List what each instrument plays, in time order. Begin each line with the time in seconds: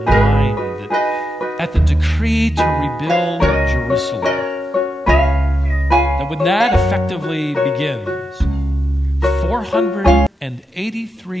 Already playing: resonator guitar played with a steel bar A#4
0.06 upright bass G#1, ukulele D#4 F#4 G#4 B4
0.11 resonator guitar played with a steel bar G#4 B4
0.57 ukulele D#4 F#4 B4
0.90 ukulele D#4 F#4 G#4 B4, resonator guitar played with a steel bar B4 D#5
1.41 ukulele D#4 F#4 B4
1.75 upright bass D#2
2.57 ukulele D#4 F#4 G#4 B4
3.07 ukulele D#4 F#4 B4, resonator guitar played with a steel bar C#5 F5
3.40 upright bass C#2, ukulele C#4 F#4 A#4 C#5, resonator guitar played with a steel bar A#4 D#5
3.90 ukulele C#4 F#4 C#5
4.22 ukulele C#4 F#4 A#4 C#5, resonator guitar played with a steel bar C#5
4.27 resonator guitar played with a steel bar A#4
4.74 ukulele C#4 F#4 C#5
5.06 upright bass C#2, ukulele F4 G#4 B4 C#5, resonator guitar played with a steel bar C#5 F5
5.70 resonator guitar played with a steel bar D#5
5.90 ukulele F4 G#4 B4 C#5, resonator guitar played with a steel bar F5 G#5
6.40 ukulele F4 G#4 C#5
6.60 resonator guitar played with a steel bar C#5 F#5
6.72 upright bass F#2, ukulele F#4 A#4 C#5
7.22 ukulele F#4 C#5
7.54 ukulele F#4 A#4 C#5
8.06 ukulele F#4 C#5
8.40 upright bass C#2
8.53 resonator guitar played with a steel bar F5
9.22 ukulele F#4 A#4 C#5
9.72 ukulele F4 F#4 C#5
10.04 upright bass C#2, ukulele C#4 F4 G#4 C#5, resonator guitar played with a steel bar C#5 F5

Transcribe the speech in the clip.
9 that at the decree to rebuild Jerusalem, that when that effectively begins, 483